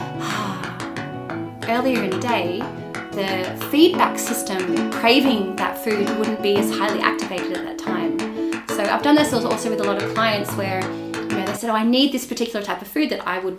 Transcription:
Already playing: B2 D3 B3 F#4
0.00 C#4 F#4
0.14 E4
0.30 D3 F#3 B3 C#4 D4 F#4, clap
0.34 D3 C#4 F#4
0.38 D3 B3 C#4 F#4
0.43 B3 C#4 F#4
0.47 B2 D3 B3 C#4 F#4
0.63 F#4, muted nylon-string guitar stroke, clap
0.80 F#2 B3 C#4 E4 F#4, clap
0.96 C#3 D3 B3 C#4 F#4, clap
1.12 B2 B3 C#4 F#4
1.29 A2 E3 A3 B3 E4
1.45 A3 B3 E4
1.62 E3 G#4, muted nylon-string guitar stroke, clap
1.79 A3 B3 E4 A4
1.95 A2 E3 A3 B3 E4 B4, clap
2.12 A2 A3 B3 E4, clap
2.28 A4, muted nylon-string guitar stroke, clap
2.45 A3 B3 E4 G#4
2.61 E2 B2 E3 G#3 B3 E4 F#4
2.78 E3 G#3 B3 E4
2.95 F#3 F#4, muted nylon-string guitar stroke, clap
3.11 E3 G#3 B3 E4 G#4
3.28 A2 E3 A3 C#4 E4 A4, clap
3.44 A3 E4, clap
3.61 E3, muted nylon-string guitar stroke, clap
3.77 A3 C#4 E4
3.93 A3 C#4 F#4
4.26 C#4 F#4, clap
4.59 muted nylon-string guitar stroke, clap
4.67 A3 C#4 F#4
4.71 A3 C#4 F#4
4.76 A3 C#4 F#4, clap
4.92 A3 C#4 F#4, clap
5.08 C#4 F#4
5.24 A3 C#4 F#4
5.57 C#4 F#4, clap
5.90 A3 C#4, muted nylon-string guitar stroke, clap
5.94 A3 C#4 F#4
5.99 A3 C#4 F#4
6.03 A3 F#4, clap
6.07 C#4 F#4
6.23 A3 C#4 F#4, clap
6.39 C#4 F#4
6.55 D3 A3 D4 E4 A4
6.72 D4 E4 A4
6.88 A3 D4 E4 A4, clap
7.05 D4 E4 A4
7.21 muted nylon-string guitar stroke, clap
7.38 D4 E4 A4, clap
7.55 clap
7.86 D3 A3 D4 E4 A4
8.03 D4 E4 A4
8.19 A3 D4 E4 A4, clap
8.36 D4 E4 A4
8.53 muted nylon-string guitar stroke, clap
8.69 D4 E4 A4 D5, clap
8.85 clap
9.02 A4
9.18 E2 B2 E3 G#3 B3 E4 B4
9.22 B2 B3 E4 A4
9.26 B2 E3 G#3 B3 E4
9.30 E3 G#3 B3 E4 B4
9.34 E2 B2 E3 G#3 B3 E4
9.51 E3 G#3 B3 E4 B4, clap
9.83 G#4, muted nylon-string guitar stroke, clap
10.00 B2 A4, clap
10.16 E3 F#3 G#3 B3 E4 G#4, clap
10.32 E3 G#3 B3 E4 F#4
10.49 A2 E3 A3 C#4 E4
10.53 E3 C#4 E4
10.57 A3 C#4 E4
10.61 E3 A3 C#4 E4
10.65 A2 E3 A3 C#4 E4
10.81 E3 A3 C#4 E4, clap
11.14 A4, muted nylon-string guitar stroke, clap
11.30 E3 F#4, clap
11.47 B2 E3 A3 C#4 E4, clap

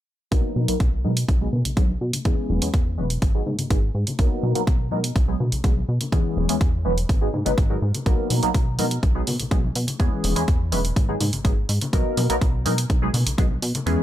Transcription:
0.31 B1 F#3 A#3 B3 D#4 A#4, kick, closed hi-hat
0.56 B2, high conga
0.68 B1 F#3 A#3 B3 D#4 A#4, closed hi-hat, shaker
0.80 B1, kick, closed hi-hat
1.04 B2 F#3 G#3 B3 D#4 A#4, high conga
1.17 closed hi-hat, shaker
1.29 B1, kick, closed hi-hat
1.41 F#3 G#3 B3 D#4 G#4
1.53 B2, low conga
1.65 B1, closed hi-hat, low conga, shaker
1.76 B1 F#3 G#3 B3 D#4 G#4, kick, closed hi-hat
1.89 high conga, shaker
2.01 B2
2.13 closed hi-hat, low conga, shaker
2.25 E2 E3 G#3 B3 C#4 G#4, kick, closed hi-hat
2.50 E1, high conga
2.62 E2 E3 G#3 B3 C#4 G#4, closed hi-hat, shaker
2.74 E2, kick, closed hi-hat
2.86 shaker
2.97 E1 E3 G#3 B3 C#4 B4, high conga
3.10 closed hi-hat
3.22 G#1, kick, closed hi-hat
3.34 F#3 G#3 B3 D#4 G#4
3.46 G#2, low conga
3.59 G#1, closed hi-hat, low conga, shaker
3.70 G#1 F#3 G#3 B3 D#4 G#4, kick, closed hi-hat
3.95 G#2
4.07 closed hi-hat, low conga, shaker
4.19 B1 F#3 A#3 B3 D#4 A#4, kick, closed hi-hat
4.32 shaker
4.43 B2, high conga
4.55 B1 F#3 A#3 B3 D#4 A#4, closed hi-hat
4.67 B1, kick, closed hi-hat
4.91 B2 F#3 G#3 B3 D#4 A#4, high conga
5.04 closed hi-hat
5.16 B1, kick, closed hi-hat
5.28 F#3 G#3 B3 D#4 G#4
5.40 B2, low conga
5.52 B1, closed hi-hat, low conga, shaker
5.64 B1 F#3 G#3 B3 D#4 G#4, kick, closed hi-hat
5.77 high conga, shaker
5.88 B2
6.01 closed hi-hat, low conga, shaker
6.12 E2 E3 G#3 B3 C#4 G#4, kick, closed hi-hat
6.37 E1, high conga
6.49 E3 G#3 B3 C#4 G#4, closed hi-hat, shaker
6.61 E2, kick, closed hi-hat
6.85 E1 E3 G#3 B3 C#4 B4, high conga
6.97 closed hi-hat, shaker
7.09 G#1, kick, closed hi-hat, shaker
7.21 F#3 G#3 B3 D#4 G#4
7.34 G#2, low conga
7.45 G#1 F#3 G#3 B3 D#4 B4, closed hi-hat, low conga, shaker
7.58 G#1, kick, closed hi-hat
7.70 F#3 G#3 B3 D#4 A#4
7.82 G#2
7.95 closed hi-hat, low conga, shaker
8.06 B1 F#3 A#3 B3 D#4 A#4, kick, closed hi-hat
8.20 shaker
8.30 B2, open hi-hat, high conga
8.43 B1 F#3 A#3 B3 D#4 A#4, closed hi-hat, shaker
8.54 B1, kick, closed hi-hat
8.78 B2 F#3 G#3 B3 D#4 A#4, open hi-hat, high conga
8.91 closed hi-hat, shaker
9.03 B1, kick, closed hi-hat
9.15 F#3 G#3 B3 D#4 G#4
9.27 B2, open hi-hat, low conga
9.40 B1, closed hi-hat, low conga, shaker
9.51 B1 F#3 G#3 B3 D#4 G#4, kick, closed hi-hat
9.64 high conga, shaker
9.75 B2, open hi-hat
9.87 closed hi-hat, low conga, shaker
9.99 E2 E3 G#3 B3 C#4 G#4, kick, closed hi-hat
10.24 E1, open hi-hat, high conga
10.36 E2 E3 G#3 B3 C#4 G#4, closed hi-hat
10.48 E2, kick, closed hi-hat
10.72 E1 E3 G#3 B3 C#4 B4, open hi-hat, high conga
10.85 closed hi-hat, shaker
10.96 G#1, kick, closed hi-hat
11.08 F#3 G#3 B3 D#4 G#4
11.20 G#2, open hi-hat, low conga
11.33 G#1, closed hi-hat, low conga, shaker
11.44 G#1 F#3 G#3 B3 D#4 G#4, kick, closed hi-hat
11.57 shaker
11.69 G#2, open hi-hat
11.81 closed hi-hat, low conga, shaker
11.93 B1 F#3 A#3 B3 D#4 A#4, kick, closed hi-hat
12.06 shaker
12.17 B2, open hi-hat, high conga
12.29 B1 F#3 A#3 B3 D#4 A#4, closed hi-hat, shaker
12.41 B1, kick, closed hi-hat, shaker
12.65 B2 F#3 G#3 B3 D#4 A#4, open hi-hat, high conga
12.78 closed hi-hat, shaker
12.90 B1, kick, closed hi-hat
13.02 F#3 G#3 B3 D#4 G#4
13.13 B2, open hi-hat, low conga
13.26 B1, closed hi-hat, low conga, shaker
13.38 B1 F#3 G#3 B3 D#4 G#4, kick, closed hi-hat
13.51 high conga, shaker
13.62 B2, open hi-hat
13.74 closed hi-hat, low conga, shaker
13.86 E2 E3 G#3 B3 C#4 G#4, closed hi-hat

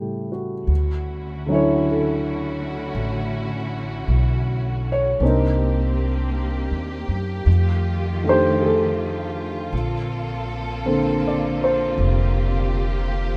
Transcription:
Already playing: A2 C#3 G3 A3 E4 G4 A4 C#5
0.32 F#4
0.66 D2 D3 A3 C#4 E4 F#4
1.46 D3 F#3 C#4
1.52 E4 C#5
1.91 A4
2.95 A1
4.08 B1
4.92 C#5
5.20 C2 A#3 C4 D4 D#4 G4
5.29 A#4
6.71 D#2
7.09 F#2
7.45 F2 D#3 A3 F4
8.24 D#3 A3 D4
8.29 G4 C5
8.61 G#4
8.66 A4
9.71 A#1 D3 A#3 C4 A4
10.86 D3 A#3 C4 A4
11.28 D5
11.64 C5
11.97 F1 G4

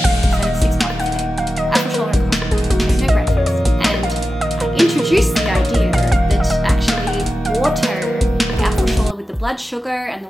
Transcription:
0.04 D#1 D#3 A#3 F#4 F5, kick, closed hi-hat, crash
0.23 D#1 F#3, kick, closed hi-hat
0.33 D#5
0.42 A#3 D#5, closed hi-hat
0.62 D#1 D#4, kick, closed hi-hat
0.80 D#5 F5, snare, closed hi-hat
0.90 cross-stick
1.00 D#4 F#5, closed hi-hat
1.06 closed hi-hat
1.12 closed hi-hat
1.18 A#3, closed hi-hat
1.37 F#3 F5, closed hi-hat
1.47 closed hi-hat
1.56 D#3 D#5, closed hi-hat
1.75 F#3 B4, snare, closed hi-hat
1.94 A#3 A#4, closed hi-hat
2.13 D#1 D#4, kick, closed hi-hat
2.32 D#5, snare, closed hi-hat
2.42 cross-stick
2.51 D#1 D#4 G#4, kick, closed hi-hat
2.58 closed hi-hat
2.64 closed hi-hat
2.70 D#1 A#3 F#4, kick, closed hi-hat
2.80 snare
2.89 D#1 F#3, kick, closed hi-hat, open hi-hat
2.99 closed hi-hat
3.08 A#1 A#2 A#3 F4 D#5, kick, closed hi-hat
3.27 F2 D#3, kick, closed hi-hat
3.37 C#5
3.46 F3 C#5, closed hi-hat
3.65 A#1 A#3, kick, closed hi-hat
3.84 D#5, snare, closed hi-hat
3.94 cross-stick
4.03 A#3 F5, closed hi-hat
4.10 closed hi-hat
4.16 closed hi-hat
4.22 F3, closed hi-hat
4.41 D#3 D#5, closed hi-hat
4.51 closed hi-hat
4.60 A#2 A#4, closed hi-hat
4.79 D#3 G#4, snare, closed hi-hat
4.98 F3 A#4, closed hi-hat
5.17 A#1 A#3, kick, closed hi-hat
5.35 D#4 D#5, snare, closed hi-hat
5.46 cross-stick
5.55 A#1 A#3 C#5, kick, closed hi-hat
5.65 closed hi-hat
5.74 A#1 F3 D#5, kick, closed hi-hat
5.93 A#2 D#3 F5, kick, closed hi-hat
5.98 closed hi-hat
6.03 closed hi-hat
6.07 closed hi-hat
6.12 D#1 D#3 F#4 F5, kick, closed hi-hat
6.31 D#1 F#3, kick, closed hi-hat
6.40 D#5
6.50 A#3 D#5, closed hi-hat
6.69 D#1 D#4, kick, closed hi-hat
6.88 D#5 F5, snare, closed hi-hat
6.98 cross-stick
7.07 D#4 F#5, closed hi-hat
7.13 closed hi-hat
7.20 closed hi-hat
7.26 A#3, closed hi-hat
7.45 F#3 F5, closed hi-hat
7.55 closed hi-hat
7.64 D#3 D#5, closed hi-hat
7.83 F#3 B4, snare, closed hi-hat
8.02 A#3 A#4, closed hi-hat
8.21 D#1 D#4, kick, closed hi-hat
8.40 D#5, snare, closed hi-hat
8.50 cross-stick
8.59 D#1 D#4 G#4, kick, closed hi-hat
8.65 closed hi-hat
8.72 closed hi-hat
8.78 D#1 A#3 F#4, kick, closed hi-hat
8.87 snare
8.97 D#1 F#3, kick, closed hi-hat, open hi-hat
9.06 closed hi-hat

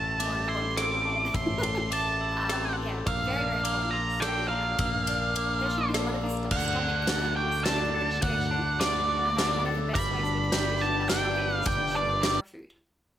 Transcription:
Already playing: A1 A2 A3 A5 E6
0.19 A3 D6, ride
0.48 E4 C6 E6
0.77 C4 D6 E6, cross-stick, ride
1.05 A3
1.34 A1 A2 C6 E6, kick, ride
1.63 A3, ride
1.91 A3 A5 D6, ride
2.21 E4 E6
2.49 C4 E6, cross-stick, ride
2.78 A3
3.06 A#1 A#3 F5 E6, kick, ride
3.36 D4
3.64 A#3 D6, ride
3.91 F4 A#5 E6
4.20 D4 G5 E6, cross-stick, ride
4.48 A#3 F5
4.79 A#1 A#3 E6, kick, ride
5.07 D4, ride
5.36 A#3 D6, ride
5.65 F4 E6
5.94 D4 E6, cross-stick, ride
6.23 A#3
6.51 D2 D3 A3 F#4 F#5 F#6, kick, crash
6.80 D4
7.07 D3 A6, snare, ride
7.36 F#4 G5 D6
7.64 D4 A5 E6, snare, ride
7.94 A4
8.22 D2 D3 F#5 F#6, kick, ride
8.51 D4
8.80 D3 D5 A6, snare, ride
9.09 F#4 D6
9.37 D4 E6, snare, ride
9.66 A4
9.94 G1 G3 D4 B4 B5 D6, kick, ride
10.23 D4
10.52 G3 G6, snare, ride
10.80 B3 A5 D6
11.08 D4 G5 E6, snare, ride
11.38 B4
11.55 F5
11.66 G1 G3 G5 D6, kick, ride
11.95 D4 D5
12.22 G3 G6, snare, ride

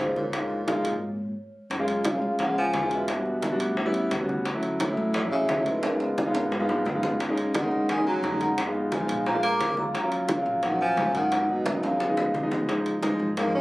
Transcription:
Already playing: G#2 C5
0.00 C#2 G#3 A#3 D#4 F4
0.16 A#2 C#5, high conga
0.33 G#3 A#3 D#4 F4, high bongo, high conga, high timbale
0.50 high bongo, high conga
0.67 G#3 A#3 D#4 F4, high bongo, high conga, high timbale
0.84 G#1, high conga, high timbale
1.70 F#1, high bongo, high conga, high timbale
1.79 G#3 A#3 C#4 F4
1.88 high conga, high timbale
2.05 C#3 F5, high bongo, high conga, high timbale
2.14 G#3 A#3 C#4 F4
2.22 C#2, high conga
2.39 C#3 F#5, high bongo, high conga, low conga, high timbale
2.48 G#3 A#3 C#4 F4
2.57 F3 G#5, high conga
2.73 E2, high bongo, low bongo, high conga, high timbale, low timbale
2.83 G#3 A#3 C#4 F4
2.91 B2 E5, high timbale
3.08 high bongo, high conga, high timbale
3.16 G3 B3 D4 F#4
3.26 high conga
3.42 high bongo, high conga, high timbale
3.51 G3 B3 D4 F#4
3.60 A1, high bongo, high conga, high timbale
3.77 high bongo, high conga
3.85 G3 B3 C#4 E4
3.94 high bongo, high conga, high timbale
4.11 D2, high bongo, low bongo, high conga, high timbale
4.20 G3 B3 C#4 F#4
4.28 high bongo, high conga
4.45 high bongo, high timbale
4.54 F#3 A3 C#4 E4
4.63 high conga, high timbale
4.80 A2 C#5, high bongo, high conga, high timbale
4.89 F#3 A3 C#4 E4
4.97 A1, high conga
5.14 A2 D5, high bongo, high conga, low conga, high timbale
5.23 F#3 A3 C#4 E4
5.31 C#3 E5, high conga
5.48 C#2, high bongo, low bongo, high conga, high timbale
5.57 F#3 A3 C#4 E4
5.65 G#2 B4, high conga, high timbale
5.83 high bongo, high conga, high timbale
5.91 G#3 B3 D#4 F4
6.00 high conga, high timbale
6.18 high bongo, high conga
6.26 G#3 B3 D#4 F4
6.34 G#1, high bongo, high timbale
6.52 high bongo, high conga, low timbale
6.60 G#3 B3 D#4 F4
6.69 high bongo, high conga, low timbale
6.85 F#1, low bongo, high conga, low timbale
6.95 G#3 B3 D#4 F4
7.03 low bongo, high conga, low timbale
7.20 high bongo, high timbale
7.29 G#3 A#3 C#4 D#4
7.38 high conga, high timbale
7.55 D#3 F#5, high bongo, high conga, high timbale
7.63 G#3 A#3 C#4 D#4
7.71 C#2, high conga
7.89 D#3 G#5, high bongo, high conga, low conga, high timbale
7.98 G#3 A#3 C#4 D#4
8.06 F#3 A#5, high conga
8.23 F2, high bongo, low bongo, high conga, high timbale
8.31 G#3 A#3 C#4 D#4
8.40 D#3 F#5, high conga, high timbale
8.58 high bongo, high timbale
8.66 G#3 B3 D#4 F4
8.75 high conga
8.92 F3 G#5, high bongo, high conga, high timbale
9.00 G#3 B3 D#4 F4
9.08 A#1, high bongo, high timbale
9.26 F3 A#5, high bongo, high conga
9.34 G#3 A#3 D4 F4
9.43 A#3 D6, high bongo, high conga, high timbale
9.60 D#2, high bongo, low bongo, high conga, high timbale
9.69 G#3 A#3 D4 F4
9.77 F#3 A#5, high bongo, high conga
9.94 high bongo, high conga, high timbale
10.03 F#3 A#3 C#4 F4
10.12 high conga, high timbale
10.29 C#3 F5, high bongo, high conga, high timbale
10.37 F#3 A#3 C#4 F4
10.46 A#1, high conga
10.63 D#3 F#5, high bongo, high conga, low conga, high timbale
10.71 F#3 A#3 C#4 F4
10.80 F3 G#5, high conga
10.97 G#1, high bongo, low bongo, high conga, high timbale
11.05 F#3 A#3 C#4 F4
11.14 D#3 F#5, high conga, high timbale
11.32 high bongo, high timbale
11.40 F#3 A#3 B3 D#4
11.49 B2 D#5, high conga
11.66 high bongo, high conga, high timbale
11.74 F#3 A#3 B3 D#4
11.83 C#2 C#3 F5, high bongo, high conga, high timbale
12.00 low bongo, high conga, low timbale
12.08 F3 G#3 B3 D#4
12.17 low bongo, high conga, low timbale
12.34 C#2, low bongo, high conga
12.43 F3 G#3 B3 D#4
12.51 low bongo, high conga, low timbale
12.68 F3 G#3 A#3 D#4, high bongo, high timbale
12.86 high conga, high timbale
13.02 F3 G#3 A#3 D#4, high bongo, high conga, high timbale
13.19 G#1, high conga
13.37 F3 G#3 A#3 D#4, high bongo, high conga, low conga, high timbale
13.54 C#4, high conga

